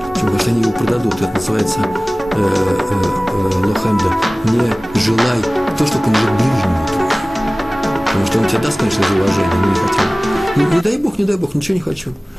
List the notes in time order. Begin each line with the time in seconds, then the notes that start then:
Already playing: C#4 F#4 A4 F#5 A5, riser
0.03 F#1 C#4, shaker
0.15 F#1 F#3, open hi-hat, mid tom, shaker
0.27 F#1 C#4, cross-stick, shaker
0.39 F#3, kick, shaker
0.51 F#1 C#4, shaker
0.63 F#1 F#4, open hi-hat, shaker
0.75 F#2 C#4, shaker
0.87 F#3, kick, mid tom, shaker
0.99 F#2 C#4, shaker
1.11 F#1 F#3, cross-stick, open hi-hat, shaker
1.23 F#1 C#4, shaker
1.35 F#4, kick, shaker
1.47 F#1 C#4
1.59 F#1 F#3 A4, open hi-hat, mid tom, shaker
1.71 F#1 C#4, shaker
1.83 F#3, kick, shaker
1.95 F#1 C#4, cross-stick, shaker
2.07 F#1 F#4, open hi-hat, shaker
2.19 F#1 C#4, shaker
2.31 F#3 B4, kick, mid tom, shaker
2.43 F#1 C#4, shaker
2.55 F#1 F#3, open hi-hat, shaker
2.67 F#2 C#4, shaker
2.79 F#4, kick, cross-stick, shaker
2.91 F#2 C#4, shaker
3.03 F#1 F#4, open hi-hat, mid tom, shaker
3.15 F#1 F#3, shaker
3.27 F#3, kick, shaker
3.39 F#1 C#4, shaker
3.51 E1 C#4, open hi-hat, shaker
3.63 F#1 F#3, cross-stick, shaker
3.75 A3 E4, kick, cross-stick, shaker
3.87 F#1 E4, shaker
3.99 F#1 A4, open hi-hat, shaker
4.11 F#1 F#4, shaker
4.23 A3, kick, clap, mid tom, shaker
4.30 A5
4.35 F#1 E4, shaker
4.45 F#1 A3 E5, open hi-hat, shaker
4.59 F#2 E4, cross-stick, shaker
4.71 A4, kick, shaker
4.83 F#2 F#4, shaker
4.95 F#1 A3, open hi-hat, mid tom, shaker
5.07 F#1 E4, shaker
5.19 A3, kick, clap, shaker
5.31 F#1 E4
5.43 F#1 C#4 A4, cross-stick, open hi-hat, shaker
5.55 F#1 F#4, shaker
5.67 A3, kick, mid tom, shaker
5.79 F#1 E4, shaker
5.91 F#1 A3, open hi-hat, shaker
6.03 F#1 E4, shaker
6.15 C#4 A4, kick, clap, shaker
6.27 F#1 F#4, cross-stick, shaker
6.39 F#1 A3, open hi-hat, mid tom, shaker
6.51 F#2 E4, shaker
6.63 A3, kick, shaker
6.75 F#2 E4, shaker
6.87 F#1 A4, open hi-hat, shaker
6.99 F#1 F#4, shaker
7.11 A3, kick, cross-stick, clap, mid tom, shaker
7.23 F#1 E4
7.35 F#1 A3, open hi-hat, shaker
7.47 F#1 E4, shaker
7.59 C#4 A4, kick, shaker
7.71 F#1 F#4, shaker
7.83 F#1 A3, open hi-hat, mid tom, shaker
7.95 F#1 E4, cross-stick, shaker
8.07 A3, kick, clap, shaker
8.19 F#1 E4, shaker
8.31 F#1 A4, open hi-hat, shaker
8.43 F#2 F#4, shaker
8.55 A3, kick, mid tom, shaker
8.67 F#2 E4, shaker
8.77 F#1 A3 F#5, cross-stick, open hi-hat, shaker
8.91 F#1 E4, shaker
9.03 A4, kick, clap, shaker
9.15 F#1 F#4
9.27 F#1 A3 E4, open hi-hat, mid tom, shaker
9.39 F#1 E4, shaker
9.51 A3, kick, shaker
9.63 F#1 E4, cross-stick, shaker
9.75 F#1 A4, open hi-hat, shaker
9.87 F#1 F#4, shaker
9.99 A3 G4, kick, clap, mid tom, shaker
10.11 F#1 E4, shaker
10.23 F#1 A3, open hi-hat, shaker
10.35 F#2 E4, shaker
10.47 A4
10.59 F#4
10.71 E4